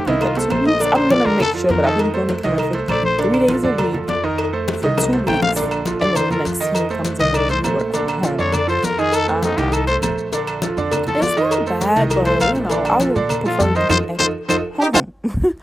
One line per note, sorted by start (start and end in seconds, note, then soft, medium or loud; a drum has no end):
0.06 0.48 C2 medium
0.06 0.32 D#3 medium
0.06 0.32 D#4 medium
0.06 0.23 E4 medium
0.06 0.32 D#5 medium
0.06 cowbell medium
0.06 high conga soft
0.06 high timbale medium
0.06 low agogo medium
0.21 0.39 F4 medium
0.21 cowbell loud
0.21 high conga soft
0.21 low agogo loud
0.21 claves medium
0.35 0.49 A3 medium
0.35 0.49 A4 medium
0.35 0.53 A4 medium
0.35 0.49 C5 medium
0.35 cowbell medium
0.35 high conga soft
0.35 low timbale loud
0.50 1.20 A#1 medium
0.50 0.76 A3 medium
0.50 0.76 A4 medium
0.50 0.66 C5 medium
0.50 0.76 C5 medium
0.50 cowbell medium
0.50 high conga medium
0.50 low timbale medium
0.50 low agogo loud
0.50 claves medium
0.65 0.83 D#5 loud
0.65 low timbale medium
0.80 1.06 D3 medium
0.80 1.06 D4 medium
0.80 1.06 D5 medium
0.80 0.96 D5 medium
0.80 cowbell loud
0.80 high conga soft
0.80 low agogo medium
0.95 1.13 C5 medium
0.95 cowbell medium
0.95 high conga soft
0.95 low agogo loud
0.95 claves medium
1.10 1.23 F3 medium
1.10 1.23 F4 medium
1.10 1.23 A4 medium
1.10 1.27 D5 loud
1.10 cowbell medium
1.10 high conga medium
1.24 1.67 F2 medium
1.24 1.49 D3 medium
1.24 1.49 D4 medium
1.24 1.41 A#4 medium
1.24 1.49 D5 medium
1.24 high conga soft
1.40 1.51 A4 medium
1.40 cowbell loud
1.40 high conga soft
1.40 low conga medium
1.40 low agogo loud
1.40 claves medium
1.53 1.79 F3 medium
1.53 1.79 F4 medium
1.53 1.79 A4 medium
1.53 high conga soft
1.69 2.39 F2 medium
1.69 1.84 A#4 medium
1.69 cowbell medium
1.69 high conga medium
1.69 low timbale medium
1.69 low agogo medium
1.83 2.09 D#3 medium
1.83 2.09 D#4 medium
1.83 2.00 A4 medium
1.83 2.09 D#5 medium
1.99 cowbell loud
1.99 high conga soft
1.99 low agogo loud
1.99 claves medium
2.13 2.38 A3 medium
2.13 2.39 A4 medium
2.13 2.39 C5 medium
2.13 high conga soft
2.29 cowbell medium
2.29 high conga medium
2.29 low agogo medium
2.43 2.86 C2 medium
2.43 2.69 D#3 medium
2.43 2.69 D#4 medium
2.43 2.69 D#5 medium
2.43 cowbell medium
2.43 high conga soft
2.43 low agogo medium
2.58 cowbell loud
2.58 high conga soft
2.58 low agogo loud
2.58 claves medium
2.73 2.86 A3 medium
2.73 2.87 A4 medium
2.73 2.87 C5 medium
2.73 cowbell medium
2.73 high conga soft
2.88 3.58 A#1 loud
2.88 3.14 A3 medium
2.88 3.14 A4 medium
2.88 3.14 C5 medium
2.88 3.04 D5 medium
2.88 cowbell medium
2.88 high conga medium
2.88 low agogo loud
2.88 claves medium
3.03 3.19 C5 loud
3.03 high conga medium
3.19 3.43 D3 medium
3.19 3.44 D4 medium
3.19 3.44 D5 medium
3.19 cowbell loud
3.19 low agogo medium
3.34 cowbell medium
3.34 high conga soft
3.34 low agogo loud
3.34 claves medium
3.48 3.61 F3 medium
3.48 3.61 F4 medium
3.48 3.62 A4 medium
3.48 cowbell medium
3.48 high conga loud
3.63 4.05 F2 loud
3.63 3.88 D3 loud
3.63 3.88 D4 medium
3.63 3.88 D5 medium
3.63 high conga soft
3.78 cowbell loud
3.78 high conga soft
3.78 low conga medium
3.78 low agogo loud
3.78 claves medium
3.93 4.18 F3 medium
3.93 4.18 F4 medium
3.93 4.18 A4 medium
3.93 high conga soft
3.93 low conga medium
4.08 4.77 F2 medium
4.08 4.26 D5 medium
4.08 cowbell medium
4.08 high conga medium
4.08 low timbale medium
4.08 low agogo medium
4.24 4.48 D#3 medium
4.24 4.48 D#4 medium
4.24 4.39 A#4 medium
4.24 4.48 D#5 medium
4.38 cowbell loud
4.38 high conga soft
4.38 low agogo loud
4.38 claves medium
4.53 4.77 A3 medium
4.53 4.77 A4 medium
4.53 4.77 C5 medium
4.53 high conga soft
4.68 cowbell medium
4.68 high bongo medium
4.68 high conga loud
4.68 low agogo medium
4.82 5.24 C2 medium
4.82 5.07 D#3 medium
4.82 5.08 D#4 loud
4.82 5.08 D#5 medium
4.82 cowbell medium
4.82 high conga soft
4.82 low agogo medium
4.97 cowbell loud
4.97 low bongo loud
4.97 high conga soft
4.97 low agogo loud
4.97 claves medium
5.12 5.25 A3 medium
5.12 5.25 A4 medium
5.12 5.25 C5 medium
5.12 cowbell medium
5.12 high conga soft
5.27 5.96 A#1 loud
5.27 5.51 A3 medium
5.27 5.51 A4 medium
5.27 5.52 C5 medium
5.27 5.41 G5 medium
5.27 cowbell medium
5.27 low bongo medium
5.27 high conga medium
5.27 low timbale medium
5.27 low agogo loud
5.27 claves medium
5.42 5.51 F5 loud
5.42 low bongo loud
5.42 high conga medium
5.56 5.81 D3 medium
5.56 5.81 D4 medium
5.56 5.81 D5 medium
5.56 cowbell loud
5.56 high conga soft
5.56 low agogo medium
5.56 maracas medium
5.71 cowbell medium
5.71 high conga soft
5.71 low agogo loud
5.71 claves medium
5.71 maracas soft
5.86 5.98 F3 medium
5.86 5.99 F4 medium
5.86 5.99 A4 medium
5.86 cowbell medium
5.86 high conga medium
5.86 maracas medium
6.01 6.42 F2 medium
6.01 6.26 D3 medium
6.01 6.26 D4 medium
6.01 6.18 D5 medium
6.01 6.26 D5 medium
6.01 high conga soft
6.01 maracas soft
6.15 6.31 C5 medium
6.15 cowbell loud
6.15 high conga soft
6.15 low conga medium
6.15 low agogo loud
6.15 claves medium
6.15 maracas medium
6.30 6.55 F3 medium
6.30 6.55 F4 medium
6.30 6.55 A4 medium
6.30 6.45 A#4 medium
6.30 high conga soft
6.30 low conga medium
6.30 maracas soft
6.45 7.14 F2 loud
6.45 cowbell medium
6.45 high conga medium
6.45 low agogo medium
6.45 maracas medium
6.60 6.85 D#3 medium
6.60 6.85 D#4 medium
6.60 6.85 D#5 medium
6.60 maracas soft
6.75 cowbell loud
6.75 high conga soft
6.75 low agogo loud
6.75 claves medium
6.75 maracas medium
6.90 7.14 A3 medium
6.90 7.15 A4 medium
6.90 7.15 C5 medium
6.90 high conga soft
6.90 maracas soft
7.05 cowbell medium
7.05 high conga medium
7.05 low agogo medium
7.05 maracas medium
7.19 7.61 C2 medium
7.19 7.44 D#3 medium
7.19 7.44 D#4 medium
7.19 7.38 D#5 loud
7.19 7.45 D#5 medium
7.19 cowbell medium
7.19 high conga soft
7.19 low agogo medium
7.19 maracas soft
7.34 7.51 D5 medium
7.34 cowbell loud
7.34 high conga soft
7.34 low agogo loud
7.34 claves medium
7.34 maracas medium
7.49 7.62 A3 medium
7.49 7.62 A4 medium
7.49 7.62 C5 medium
7.49 7.60 C5 medium
7.49 cowbell medium
7.49 high conga soft
7.49 maracas soft
7.64 8.33 A#1 medium
7.64 7.89 A3 medium
7.64 7.90 A4 medium
7.64 7.90 C5 medium
7.64 cowbell medium
7.64 high conga medium
7.64 low timbale medium
7.64 low agogo loud
7.64 claves medium
7.64 maracas medium
7.79 maracas soft
7.94 8.19 D3 medium
7.94 8.19 D4 medium
7.94 8.19 D5 medium
7.94 cowbell loud
7.94 high conga soft
7.94 low agogo medium
7.94 maracas medium
8.08 cowbell medium
8.08 high conga soft
8.08 low agogo loud
8.08 claves medium
8.08 maracas soft
8.23 8.36 F3 medium
8.23 8.36 F4 medium
8.23 8.37 A4 medium
8.23 cowbell medium
8.23 high conga medium
8.23 maracas medium
8.38 8.81 F2 loud
8.38 8.63 D3 medium
8.38 8.63 D4 medium
8.38 8.56 C#5 medium
8.38 8.63 D5 medium
8.38 high conga soft
8.38 maracas soft
8.52 8.69 D5 loud
8.52 cowbell loud
8.52 high conga soft
8.52 low conga medium
8.52 low agogo loud
8.52 claves medium
8.52 maracas medium
8.68 8.92 F3 medium
8.68 8.92 F4 medium
8.68 8.93 A4 medium
8.68 8.86 C5 medium
8.68 high conga soft
8.68 maracas soft
8.83 9.52 F2 medium
8.83 9.01 A#4 medium
8.83 cowbell medium
8.83 high conga medium
8.83 low timbale medium
8.83 low agogo medium
8.83 maracas medium
8.98 9.22 D#3 medium
8.98 9.23 D#4 medium
8.98 9.17 G#4 loud
8.98 9.23 D#5 medium
8.98 maracas soft
9.12 9.29 A4 loud
9.12 cowbell loud
9.12 high conga soft
9.12 low agogo loud
9.12 claves medium
9.12 maracas medium
9.27 9.52 A3 medium
9.27 9.45 C4 medium
9.27 9.52 A4 medium
9.27 9.52 C5 medium
9.27 high conga soft
9.27 maracas soft
9.42 9.60 D#4 medium
9.42 cowbell medium
9.42 high conga medium
9.42 low agogo medium
9.42 maracas medium
9.57 9.99 C2 medium
9.57 9.82 D#3 medium
9.57 9.82 D#4 medium
9.57 9.75 G4 medium
9.57 9.82 D#5 medium
9.57 cowbell medium
9.57 high conga soft
9.57 low agogo medium
9.57 maracas soft
9.72 9.87 A4 medium
9.72 cowbell loud
9.72 high conga soft
9.72 low agogo loud
9.72 claves medium
9.72 maracas medium
9.87 10.00 A3 medium
9.87 10.00 A4 medium
9.87 9.96 C5 medium
9.87 10.00 C5 medium
9.87 cowbell medium
9.87 high conga soft
9.87 maracas soft
10.02 10.71 A#1 medium
10.02 10.27 A3 medium
10.02 10.27 A4 medium
10.02 10.27 C5 medium
10.02 cowbell medium
10.02 high conga medium
10.02 low timbale medium
10.02 low agogo loud
10.02 claves medium
10.02 maracas medium
10.18 maracas soft
10.32 10.57 D3 medium
10.32 10.57 D4 medium
10.32 10.57 D5 medium
10.32 cowbell loud
10.32 high conga soft
10.32 low agogo medium
10.32 maracas medium
10.47 cowbell medium
10.47 high conga soft
10.47 low agogo loud
10.47 claves medium
10.47 maracas soft
10.62 10.75 F3 medium
10.62 10.75 F4 medium
10.62 10.75 A4 medium
10.62 cowbell medium
10.62 high conga loud
10.62 maracas medium
10.77 11.18 F2 medium
10.77 11.02 D3 medium
10.77 11.02 D4 medium
10.77 11.02 D5 medium
10.77 high conga soft
10.77 maracas soft
10.91 cowbell loud
10.91 high conga soft
10.91 low conga medium
10.91 low agogo loud
10.91 claves medium
10.91 maracas medium
11.07 11.31 F3 medium
11.07 11.32 F4 medium
11.07 11.32 A4 medium
11.07 11.23 A4 medium
11.07 high conga soft
11.07 low conga medium
11.07 maracas soft
11.22 11.91 F2 medium
11.22 11.37 D5 loud
11.22 cowbell medium
11.22 high conga medium
11.22 low timbale medium
11.22 low agogo medium
11.22 maracas medium
11.37 11.61 D#3 loud
11.37 11.61 D#4 medium
11.37 11.62 D#5 medium
11.37 maracas soft
11.51 cowbell loud
11.51 high conga soft
11.51 low agogo loud
11.51 claves medium
11.51 maracas medium
11.66 11.91 A3 medium
11.66 11.91 A4 medium
11.66 11.91 C5 medium
11.66 high conga soft
11.66 maracas soft
11.81 cowbell medium
11.81 high conga medium
11.81 low agogo medium
11.81 maracas medium
11.96 12.38 C2 loud
11.96 12.21 D#3 medium
11.96 12.21 D#4 medium
11.96 12.21 D#5 medium
11.96 cowbell medium
11.96 high conga soft
11.96 low agogo medium
11.96 maracas soft
12.10 cowbell loud
12.10 high conga soft
12.10 low agogo loud
12.10 claves medium
12.10 maracas medium
12.25 12.38 A3 medium
12.25 12.38 A4 medium
12.25 12.40 C5 medium
12.25 12.39 C5 medium
12.25 cowbell medium
12.25 high conga soft
12.25 maracas soft
12.40 13.10 A#1 loud
12.40 12.65 A3 medium
12.40 12.65 A4 medium
12.40 12.65 C5 medium
12.40 12.50 F5 loud
12.40 cowbell medium
12.40 high conga medium
12.40 low agogo loud
12.40 claves medium
12.40 maracas medium
12.55 high conga medium
12.55 maracas soft
12.70 12.95 D3 medium
12.70 12.95 D4 medium
12.70 12.96 D5 medium
12.70 cowbell loud
12.70 high conga soft
12.70 low agogo medium
12.70 maracas medium
12.85 cowbell medium
12.85 high conga soft
12.85 low agogo loud
12.85 claves medium
12.85 maracas soft
13.00 13.13 F3 medium
13.00 13.13 F4 medium
13.00 13.13 A4 medium
13.00 cowbell medium
13.00 high conga medium
13.00 maracas medium
13.15 13.57 A#2 medium
13.15 13.40 D3 medium
13.15 13.40 D4 medium
13.15 13.40 D5 loud
13.15 high conga soft
13.15 maracas soft
13.29 cowbell loud
13.29 high conga soft
13.29 low conga medium
13.29 low agogo loud
13.29 claves medium
13.29 maracas medium
13.45 13.70 F3 medium
13.45 13.70 F4 medium
13.45 13.64 F4 medium
13.45 13.70 A4 medium
13.45 high conga soft
13.45 maracas soft
13.60 13.88 F2 medium
13.60 13.77 A4 medium
13.60 cowbell medium
13.60 high conga medium
13.60 low timbale medium
13.60 low agogo medium
13.60 maracas medium
13.75 13.87 D#3 medium
13.75 13.88 D#4 medium
13.75 13.90 C5 loud
13.75 13.88 D#5 loud
13.75 maracas soft
13.89 14.01 F2 loud
13.89 13.99 D#4 loud
13.89 13.99 F4 loud
13.89 13.99 A4 loud
13.89 13.98 C5 loud
13.89 cowbell loud
13.89 high conga loud
13.89 high timbale loud
13.89 claves loud
13.89 maracas loud
14.19 14.31 F2 loud
14.19 14.29 D#4 medium
14.19 14.29 F4 medium
14.19 14.29 A4 medium
14.19 14.26 C5 loud
14.19 cowbell loud
14.19 high conga medium
14.19 high timbale loud
14.19 claves medium
14.19 maracas loud
14.48 14.61 F2 medium
14.48 14.58 D#4 loud
14.48 14.58 F4 medium
14.48 14.59 A4 medium
14.48 14.56 C5 medium
14.48 cowbell loud
14.48 high conga loud
14.48 high timbale loud
14.48 claves loud
14.48 maracas loud
14.80 14.87 D#4 medium
14.80 14.87 G4 medium
14.93 15.00 F2 loud
14.93 15.00 D4 medium
14.93 15.00 D#4 loud
14.93 15.00 F4 loud
14.93 15.00 A4 loud
14.93 15.00 C5 medium
14.93 cowbell loud
14.93 high conga loud
14.93 high timbale loud
14.93 claves loud
14.93 maracas loud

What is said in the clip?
think at two weeks. I'm gonna make sure, but I think you only come in for three days a week, for two weeks, and then the next team comes in, and then you work from home. Uh, it's not bad, but you know I would prefer to be at home home